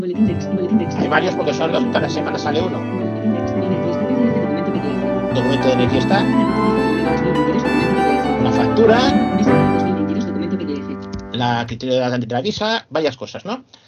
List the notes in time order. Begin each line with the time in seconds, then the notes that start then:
0.14 G2 G3 E5
0.30 D3
0.43 D4 D5
0.59 G4
0.72 G2 B3 G5
0.87 D3
1.00 D4 F#5
1.15 G4
1.28 G2 G4 G5
1.43 D3
1.58 D4
1.72 G4 B5
1.86 G2 E4 A5
2.01 D3
2.15 D4 G5
2.30 G4
2.44 A2 B3 D4 F#5
2.58 A3
2.73 D4 E5
2.88 F#4
3.01 A2 A3 F#4 D5
3.17 A3
3.30 C4 D4
3.44 F#4
3.58 G2 B3 G4
3.72 D3
3.86 D4 A4
4.01 G4
4.15 G2 A3 B4
4.30 D3
4.43 G3 D4 G4
4.58 G4
4.72 B1 G3 E5
4.87 B2
5.02 D4 D5
5.16 G4
5.30 B1 B3 F#4 A5
5.46 B2
5.60 D4 G5
5.74 G4
5.89 C2 A3 E4 A5
6.03 C3
6.18 C4
6.33 E4 B5
6.46 C2 A3 A4 C6
6.63 C3
6.76 C4 A5
6.92 E4
7.05 D2 B3 B4 G5
7.20 D3
7.35 B3 B5
7.51 D4
7.64 D2 G4 A5
7.81 D3
7.95 B3 G5
8.09 D4
8.24 D2 C4 A4 F#5
8.39 A2
8.53 C4 A5
8.68 D4
8.83 D2 D4 F#4
8.87 F#5
8.99 A2
9.16 C4
9.32 D4
9.46 G2 D3 G3 B3 D4 G4 D5 G5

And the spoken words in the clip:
Boletín de Boletín de Hay varios porque son los, cada semana sale uno. Boletín de Energy está PDF. Documento PDF. Documento de energía está, Carga router 10 de febrero 2022. Documento PDF. una factura, Documento Visa enero 2022. Documento PDF. la criterio de la, de la visa, varias cosas, ¿no?